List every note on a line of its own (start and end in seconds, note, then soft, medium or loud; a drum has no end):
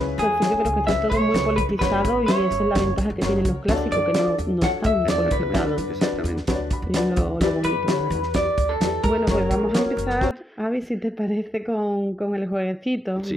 0.00 0.14 C#2 medium
0.00 0.61 C#3 medium
0.00 0.30 C#4 loud
0.00 0.30 E4 loud
0.00 0.31 G#4 loud
0.00 0.31 B4 loud
0.18 0.37 E2 loud
0.18 0.86 G#4 medium
0.18 closed hi-hat medium
0.41 0.77 C#4 medium
0.41 0.77 E4 medium
0.41 0.77 G#4 medium
0.41 0.77 C#5 medium
0.41 snare loud
0.41 closed hi-hat medium
0.53 muted upright bass stroke soft
0.65 1.02 C#2 medium
0.65 closed hi-hat medium
0.87 1.23 C#4 medium
0.87 1.23 E4 medium
0.87 1.24 G#4 medium
0.87 1.24 B4 medium
0.87 1.09 E5 medium
0.87 kick medium
0.87 snare loud
0.87 closed hi-hat medium
1.10 1.30 B1 medium
1.10 1.54 C#5 loud
1.10 kick medium
1.10 closed hi-hat medium
1.34 1.62 C#2 loud
1.34 1.70 C#4 medium
1.34 1.70 E4 medium
1.34 1.71 G#4 medium
1.34 1.71 B4 medium
1.34 snare loud
1.34 closed hi-hat medium
1.56 1.63 B4 medium
1.56 kick medium
1.56 closed hi-hat medium
1.69 1.79 E2 medium
1.79 2.00 F#1 loud
1.79 2.16 C#4 medium
1.79 2.17 F#4 medium
1.79 2.24 B4 medium
1.79 2.17 B4 medium
1.79 2.17 C#5 loud
1.79 kick medium
1.79 snare loud
1.79 closed hi-hat medium
2.04 2.23 A1 medium
2.04 kick medium
2.04 closed hi-hat medium
2.26 2.64 C#4 medium
2.26 2.64 F#4 medium
2.26 2.64 B4 medium
2.26 2.94 C#5 medium
2.26 2.64 E5 medium
2.26 snare loud
2.26 closed hi-hat medium
2.39 muted upright bass stroke soft
2.51 2.70 G1 medium
2.51 closed hi-hat medium
2.75 2.94 F#1 loud
2.75 3.11 C#4 medium
2.75 3.11 F#4 medium
2.75 3.11 A#4 medium
2.75 3.11 C#5 medium
2.75 kick medium
2.75 snare loud
2.75 closed hi-hat medium
2.98 muted upright bass stroke soft
2.98 kick medium
2.98 closed hi-hat medium
3.10 3.19 G1 medium
3.21 3.40 F#1 medium
3.21 3.58 C#4 medium
3.21 3.58 F#4 medium
3.21 3.58 A#4 medium
3.21 3.58 C#5 medium
3.21 snare loud
3.21 closed hi-hat medium
3.45 3.54 C#2 medium
3.45 kick medium
3.45 closed hi-hat medium
3.68 3.87 D2 loud
3.68 4.35 D3 medium
3.68 4.04 D4 loud
3.68 4.04 F#4 loud
3.68 4.05 A4 loud
3.68 3.75 C#5 medium
3.68 kick medium
3.68 snare loud
3.68 closed hi-hat medium
3.76 4.07 D5 loud
3.92 4.10 F#2 medium
3.92 4.35 D5 loud
3.92 closed hi-hat medium
4.14 4.50 D4 medium
4.14 4.50 F#4 medium
4.14 4.51 A4 medium
4.14 4.51 D5 medium
4.14 snare loud
4.14 closed hi-hat medium
4.27 muted upright bass stroke soft
4.38 4.75 E2 medium
4.38 closed hi-hat medium
4.61 4.97 D4 medium
4.61 4.67 F4 medium
4.61 4.97 A4 medium
4.61 4.97 C#5 medium
4.61 4.70 F#5 loud
4.61 kick medium
4.61 snare loud
4.61 closed hi-hat medium
4.68 5.00 F#4 medium
4.84 5.08 D2 medium
4.84 5.07 E5 loud
4.84 kick medium
4.84 closed hi-hat medium
5.08 5.26 E2 medium
5.08 5.43 D4 medium
5.08 5.43 F#4 medium
5.08 5.44 A4 medium
5.08 5.44 D5 medium
5.08 5.33 D5 medium
5.08 snare loud
5.08 closed hi-hat medium
5.31 5.50 C#2 medium
5.31 6.21 B4 medium
5.31 kick medium
5.31 closed hi-hat medium
5.54 5.73 D2 loud
5.54 6.21 D3 medium
5.54 5.90 D4 medium
5.54 5.90 F#4 medium
5.54 5.90 B4 medium
5.54 5.90 D5 loud
5.54 kick loud
5.54 snare loud
5.54 closed hi-hat medium
5.78 5.96 F#2 medium
5.78 closed hi-hat medium
6.01 6.37 D4 medium
6.01 6.37 F#4 medium
6.01 6.37 B4 medium
6.01 6.37 D5 medium
6.01 snare loud
6.01 closed hi-hat medium
6.13 muted upright bass stroke soft
6.24 6.43 E2 medium
6.24 closed hi-hat medium
6.37 snare soft
6.47 6.75 D2 medium
6.47 6.83 D4 medium
6.47 6.83 F#4 medium
6.47 6.83 B4 medium
6.47 6.54 C#5 medium
6.47 kick medium
6.47 snare loud
6.47 closed hi-hat medium
6.55 6.86 D5 medium
6.71 6.94 B5 medium
6.71 kick medium
6.71 closed hi-hat medium
6.82 6.94 E2 medium
6.94 7.13 D2 medium
6.94 7.30 D4 medium
6.94 7.30 F#4 medium
6.94 7.31 B4 medium
6.94 7.31 D5 loud
6.94 7.39 F#5 medium
6.94 snare loud
6.94 closed hi-hat medium
7.16 7.36 D2 medium
7.16 kick medium
7.16 closed hi-hat medium
7.41 7.59 E2 loud
7.41 8.08 E3 medium
7.41 7.77 E4 loud
7.41 7.77 G4 loud
7.41 7.77 B4 loud
7.41 7.77 D5 loud
7.41 kick medium
7.41 snare loud
7.41 closed hi-hat medium
7.64 7.82 F#2 medium
7.64 8.35 B4 loud
7.64 closed hi-hat medium
7.88 8.24 E4 medium
7.88 8.24 G4 medium
7.88 8.24 B4 medium
7.88 8.24 C#5 medium
7.88 snare loud
7.88 closed hi-hat medium
7.99 muted upright bass stroke soft
8.10 8.47 E2 medium
8.10 closed hi-hat medium
8.23 snare soft
8.34 8.70 E4 medium
8.34 8.41 F#4 medium
8.34 8.70 B4 medium
8.34 8.71 D5 loud
8.34 8.71 D5 medium
8.34 kick medium
8.34 snare loud
8.34 closed hi-hat medium
8.41 8.73 G4 medium
8.58 8.76 D2 medium
8.58 kick medium
8.58 closed hi-hat medium
8.69 9.05 A4 medium
8.81 8.99 E2 medium
8.81 9.17 E4 medium
8.81 9.17 G4 medium
8.81 9.17 B4 medium
8.81 9.17 D5 medium
8.81 snare loud
8.81 closed hi-hat medium
9.04 9.23 E2 medium
9.04 10.31 A#4 medium
9.04 kick medium
9.04 closed hi-hat medium
9.27 9.46 F#1 loud
9.27 9.63 C#4 loud
9.27 9.64 F#4 medium
9.27 9.64 A#4 medium
9.27 9.64 C#5 loud
9.27 kick loud
9.27 snare loud
9.27 closed hi-hat medium
9.51 9.69 A#1 medium
9.51 kick medium
9.51 closed hi-hat medium
9.74 10.10 C#4 medium
9.74 10.10 F#4 medium
9.74 10.10 A#4 medium
9.74 10.10 C#5 medium
9.74 snare loud
9.74 closed hi-hat medium
9.85 muted upright bass stroke soft
9.97 10.31 F#1 medium
9.97 closed hi-hat medium
10.10 snare soft
10.21 10.31 C#4 medium
10.21 10.31 F#4 medium
10.21 10.31 A#4 medium
10.21 10.31 C#5 loud
10.21 kick medium
10.21 snare medium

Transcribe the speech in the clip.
Entonces yo creo que está todo muy politizado y esa es la ventaja que tienen los clásicos, que no, no están politizados. Exactamente, exactamente. Es lo, lo bonito, la verdad. Bueno, pues vamos a empezar, a ver si te parece con, con el jueguecito, Sí,